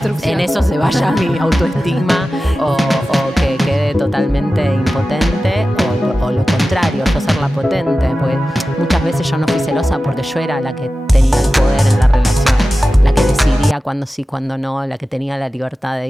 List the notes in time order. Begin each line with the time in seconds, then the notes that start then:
0.02 C#3 E3 C#4 B4
0.13 D#3
0.25 B2 C#4 G#4 B4 E5
0.36 C#3
0.48 C#4 G#4 B4 E5
0.59 C#2
0.71 C#4
0.82 C#3
0.94 C#3
1.06 D#3
1.17 B2, snare
1.29 C#3
1.40 C#4
1.52 C#2, snare
1.63 C#4
1.75 C#3
1.86 C#3 C#5
1.98 D#3
2.09 B2 C#4 G#4 B4 E5, snare
2.21 C#3
2.32 C#4 G#4 B4 G#5
2.44 C#2
2.56 C#4
2.67 C#3
2.79 C#3, snare
2.90 D#3, snare
3.02 B2
3.13 C#3, snare
3.25 C#4
3.36 C#2, snare
3.48 C#4
3.60 C#3, snare
3.71 G#2 F#3 B3 G#4
3.83 A2
3.94 F#2 G#3 D#4 F#4 B4
4.06 G#2
4.17 G#3 D#4 F#4 B4
4.29 G#1
4.40 G#3
4.52 G#2
4.63 G#2
4.75 A2
4.86 F#2, snare
4.98 G#2
5.09 G#3
5.21 G#1, snare
5.32 G#3
5.44 G#2
5.55 G#2
5.67 A2
5.79 F#2 G#3 D#4 F#4 B4, snare
5.90 G#2
6.02 G#3 D#4 F#4 D#5
6.13 G#1
6.25 G#3
6.36 G#2
6.48 G#2, snare
6.59 A2, snare
6.71 F#2
6.83 G#2, snare
6.94 G#3
7.06 G#1, snare
7.17 G#3
7.29 G#2, snare
7.40 C#3 E3 C#4 B4
7.52 D#3
7.63 B2 C#4 G#4 B4 E5
7.75 C#3
7.86 C#4 G#4 B4 E5
7.98 C#2
8.09 C#4
8.21 C#3
8.32 C#3
8.44 D#3
8.55 B2, snare
8.67 C#3
8.79 C#4
8.90 C#2, snare
9.02 C#4
9.13 C#3
9.25 C#3 B3
9.36 D#3
9.48 B2 C#4 G#4 B4 E5, snare
9.59 C#3
9.71 C#4 G#4 B4 G#5
9.83 C#2
9.94 C#4
10.06 C#3
11.09 G#2 F#3 B3 G#4, kick, closed hi-hat, crash
11.21 G#2
11.32 G#1 G#2 G#3 D#4 F#4 B4, open hi-hat, cowbell
11.44 C#3, closed hi-hat
11.56 G#2 G#3 D#4 F#4 B4, kick, clap, closed hi-hat
11.67 G#3
11.79 G#2 D#3, open hi-hat, cowbell
11.90 G#2, closed hi-hat
12.02 G#2, kick, closed hi-hat
12.13 G#1 G#2, cowbell
12.25 G#1 G#2, snare, open hi-hat
12.36 C#3, closed hi-hat
12.48 G#2, kick, clap, closed hi-hat, cowbell
12.59 G#3, snare
12.71 G#1 D#3, open hi-hat
12.83 G#2, closed hi-hat, cowbell
12.94 G#2, kick, closed hi-hat
13.06 G#2
13.17 G#1 G#2 G#3 D#4 F#4 B4, snare, open hi-hat, cowbell
13.29 C#3, closed hi-hat
13.40 G#2 G#3 D#4 F#4 D#5, kick, clap, closed hi-hat
13.52 G#3
13.63 G#2 D#3, open hi-hat, cowbell